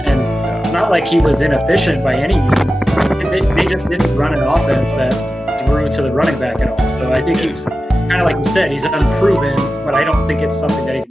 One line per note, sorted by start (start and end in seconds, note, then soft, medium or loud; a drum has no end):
0.07 1.08 A1 medium
0.07 0.44 A2 medium
0.07 0.45 E3 medium
0.07 0.44 A3 medium
0.07 0.44 C#4 medium
0.07 0.43 E4 medium
0.07 0.32 F#4 medium
0.07 2.29 A4 medium
0.07 0.42 A4 medium
0.07 0.29 D5 medium
0.07 0.43 E5 medium
0.07 kick loud
0.07 closed hi-hat medium
0.29 2.29 E4 medium
0.29 2.30 C#5 medium
0.44 0.63 A3 soft
0.44 0.64 C#4 soft
0.44 0.64 E4 soft
0.44 0.64 A4 medium
0.44 0.63 F5 medium
0.64 1.00 A3 medium
0.64 1.00 C#4 medium
0.64 1.01 E4 medium
0.64 0.99 A4 medium
0.64 0.99 F#5 medium
0.64 snare loud
0.64 closed hi-hat medium
1.00 1.20 A3 soft
1.00 1.20 C#4 soft
1.00 1.21 E4 medium
1.00 1.20 A4 medium
1.00 1.20 G5 medium
1.20 1.68 B1 medium
1.20 1.76 A2 medium
1.20 1.76 E3 medium
1.20 1.76 A3 medium
1.20 1.76 C#4 medium
1.20 1.77 E4 medium
1.20 1.77 A4 medium
1.20 1.55 A5 medium
1.20 kick loud
1.20 closed hi-hat medium
1.56 1.75 G5 medium
1.56 closed hi-hat medium
1.75 2.23 A1 medium
1.75 2.30 A3 medium
1.75 2.31 C#4 medium
1.75 2.32 E4 medium
1.75 2.32 A4 medium
1.75 2.11 F#5 medium
1.75 snare loud
1.75 closed hi-hat medium
2.11 2.32 F5 loud
2.11 closed hi-hat medium
2.30 2.81 G1 medium
2.30 2.67 G3 medium
2.30 2.68 D4 medium
2.30 2.67 G4 medium
2.30 2.66 B4 medium
2.30 2.67 G5 loud
2.30 kick loud
2.30 closed hi-hat medium
2.67 2.88 D4 soft
2.67 2.88 G4 soft
2.67 2.87 B4 medium
2.67 2.88 F#5 medium
2.87 3.35 D2 medium
2.87 3.24 G3 medium
2.87 3.24 D4 medium
2.87 4.54 G4 medium
2.87 3.23 G4 medium
2.87 4.54 B4 medium
2.87 3.22 B4 medium
2.87 3.10 C#5 medium
2.87 3.24 E5 medium
2.87 snare loud
2.87 closed hi-hat medium
3.10 4.55 D5 medium
3.24 3.42 D4 soft
3.24 3.42 G4 medium
3.24 3.43 B4 soft
3.24 3.44 D#5 loud
3.42 3.91 C#2 medium
3.42 3.99 G3 medium
3.42 3.99 D4 medium
3.42 4.00 G4 medium
3.42 4.00 B4 medium
3.42 3.79 D5 medium
3.42 kick loud
3.42 closed hi-hat medium
3.80 3.99 G4 medium
3.80 closed hi-hat medium
3.99 4.47 B1 medium
3.99 4.36 G3 medium
3.99 4.37 D4 medium
3.99 4.35 G4 medium
3.99 4.35 B4 medium
3.99 4.34 B4 medium
3.99 snare loud
3.99 closed hi-hat medium
4.35 4.56 D4 soft
4.35 4.56 G4 soft
4.35 4.55 B4 medium
4.35 4.55 D5 loud
4.35 closed hi-hat medium
4.55 5.55 A1 medium
4.55 4.91 A2 medium
4.55 4.92 E3 medium
4.55 4.92 A3 medium
4.55 4.92 C#4 medium
4.55 6.77 E4 medium
4.55 4.92 E4 medium
4.55 6.78 A4 medium
4.55 4.91 A4 medium
4.55 4.90 C#5 medium
4.55 kick loud
4.55 closed hi-hat medium
4.59 4.79 D5 medium
4.79 6.79 C#5 medium
4.91 5.12 E4 medium
4.91 5.12 A4 medium
4.91 5.10 D5 medium
4.95 5.11 A3 soft
4.95 5.12 C#4 soft
5.11 5.48 A3 medium
5.11 5.48 C#4 medium
5.11 5.47 E4 medium
5.11 5.47 A4 medium
5.11 5.46 E5 medium
5.11 snare loud
5.11 closed hi-hat medium
5.48 5.67 A3 soft
5.48 5.67 C#4 soft
5.48 5.67 E4 medium
5.48 5.67 A4 medium
5.48 5.67 F5 loud
5.67 6.67 E1 medium
5.67 6.23 A2 medium
5.67 6.23 E3 medium
5.67 6.22 A3 medium
5.67 6.22 C#4 medium
5.67 6.23 E4 medium
5.67 6.24 A4 medium
5.67 6.02 E5 medium
5.67 kick loud
5.67 closed hi-hat medium
6.03 6.22 A4 medium
6.03 closed hi-hat medium
6.22 6.59 A3 medium
6.22 6.59 C#4 medium
6.22 6.59 E4 medium
6.22 6.58 A4 medium
6.22 6.58 C#5 medium
6.22 snare loud
6.22 closed hi-hat medium
6.59 6.79 A3 soft
6.59 6.79 C#4 soft
6.59 6.80 E4 medium
6.59 6.79 A4 soft
6.59 6.79 E5 medium
6.59 kick medium
6.59 closed hi-hat medium
6.79 7.78 D2 medium
6.79 7.15 D3 medium
6.79 7.15 A3 medium
6.79 7.15 D4 medium
6.79 9.00 F#4 medium
6.79 7.15 F#4 medium
6.79 9.00 A4 medium
6.79 7.14 A4 medium
6.79 7.01 C#5 medium
6.79 7.31 F#5 medium
6.79 kick loud
6.79 closed hi-hat medium
7.01 9.01 D5 medium
7.15 7.34 D4 soft
7.15 7.35 F#4 soft
7.15 7.35 A4 medium
7.34 7.91 A3 medium
7.34 7.90 D4 medium
7.34 7.91 F#4 medium
7.34 7.92 A4 medium
7.34 snare loud
7.34 closed hi-hat medium
7.71 7.90 F5 medium
7.90 8.90 A1 medium
7.90 8.47 D3 medium
7.90 8.46 A3 medium
7.90 8.46 D4 medium
7.90 8.47 F#4 medium
7.90 8.48 A4 medium
7.90 8.25 F#5 medium
7.90 kick loud
7.90 closed hi-hat medium
8.27 8.46 G5 medium
8.27 closed hi-hat medium
8.46 9.03 A3 medium
8.46 9.03 D4 medium
8.46 9.03 F#4 medium
8.46 9.04 A4 medium
8.46 8.81 A5 medium
8.46 snare loud
8.46 closed hi-hat medium
8.82 9.02 A#5 loud
8.82 closed hi-hat medium
9.00 10.02 A1 medium
9.00 9.38 A2 medium
9.00 9.39 E3 medium
9.00 9.39 A3 medium
9.00 9.38 C#4 medium
9.00 9.38 E4 medium
9.00 9.25 F#4 medium
9.00 11.04 A4 medium
9.00 9.37 A4 medium
9.00 9.23 D5 medium
9.00 9.37 A5 medium
9.00 kick loud
9.00 closed hi-hat medium
9.23 11.04 E4 medium
9.23 11.04 C#5 medium
9.37 9.57 A3 soft
9.37 9.59 C#4 soft
9.37 9.58 E4 soft
9.37 9.58 A4 soft
9.37 9.57 B5 medium
9.57 9.94 A3 medium
9.57 9.95 C#4 medium
9.57 9.94 E4 medium
9.57 9.93 A4 medium
9.57 9.93 C#6 medium
9.57 snare loud
9.57 closed hi-hat medium
9.93 10.12 A3 soft
9.93 10.13 C#4 soft
9.93 10.13 E4 medium
9.93 10.14 A4 medium
9.93 10.13 D6 loud
10.13 11.04 E2 medium
10.13 10.69 A2 medium
10.13 10.69 E3 medium
10.13 10.69 A3 medium
10.13 10.69 C#4 medium
10.13 10.70 E4 medium
10.13 10.72 A4 medium
10.13 10.49 C#6 medium
10.13 kick loud
10.13 closed hi-hat medium
10.49 10.69 E5 medium
10.49 closed hi-hat medium
10.69 11.04 A3 medium
10.69 11.04 C#4 medium
10.69 11.04 E4 medium
10.69 11.03 A4 medium
10.69 11.04 A5 medium
10.69 snare loud
10.69 closed hi-hat medium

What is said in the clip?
And yeah. it's not like he was inefficient by any means. They, they just didn't run an offense that threw to the running back at all. So I think yeah. he's kind of like you said, he's unproven, but I don't think it's something that he's